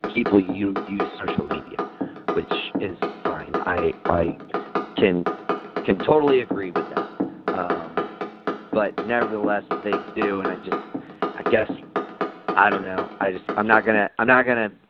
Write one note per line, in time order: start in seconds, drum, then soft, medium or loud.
0.04 davul high medium
0.14 davul high soft
0.26 davul high medium
0.49 davul low medium
0.76 davul high medium
0.87 davul high soft
1.00 davul high medium
1.13 davul high soft
1.28 davul high medium
1.51 davul high medium
1.79 davul high medium
2.01 davul low medium
2.16 davul high soft
2.28 davul high medium
2.40 davul high soft
2.51 davul high medium
2.75 davul low loud
2.89 davul high soft
3.02 davul high medium
3.25 davul high medium
3.40 davul high soft
3.54 davul high medium
3.65 davul high soft
3.77 davul high medium
3.93 davul high soft
4.05 davul high medium
4.18 davul high soft
4.28 davul low medium
4.40 davul high soft
4.54 davul high medium
4.66 davul high soft
4.75 davul high medium
4.98 davul low medium
5.26 davul high medium
5.39 davul high soft
5.49 davul high medium
5.64 davul high soft
5.76 davul high medium
6.00 davul high medium
6.28 davul high medium
6.51 davul low loud
6.63 davul high soft
6.76 davul high medium
6.86 davul high soft
6.97 davul high medium
7.20 davul low loud
7.48 davul high medium
7.59 davul high soft
7.70 davul high medium
7.84 davul high soft
7.97 davul high medium
8.21 davul high medium
8.47 davul high medium
8.73 davul low loud
8.85 davul high soft
8.98 davul high medium
9.08 davul high soft
9.22 davul high medium
9.44 davul low loud
9.71 davul high medium
9.83 davul high soft
9.93 davul high medium
10.08 davul high soft
10.22 davul high medium
10.45 davul high medium
10.72 davul high medium
10.94 davul low medium
11.10 davul high soft
11.22 davul high medium
11.34 davul high soft
11.46 davul high medium
11.69 davul low medium
11.83 davul high soft
11.96 davul high medium
12.09 davul high soft
12.21 davul high medium
12.48 davul high medium
12.60 davul high soft
12.72 davul high medium
12.72 davul low medium
12.98 davul high medium
13.11 davul high soft
13.22 davul low medium
13.35 davul high soft
13.49 davul high medium
13.60 davul high soft
13.73 davul high medium
13.84 davul high soft
13.94 davul low medium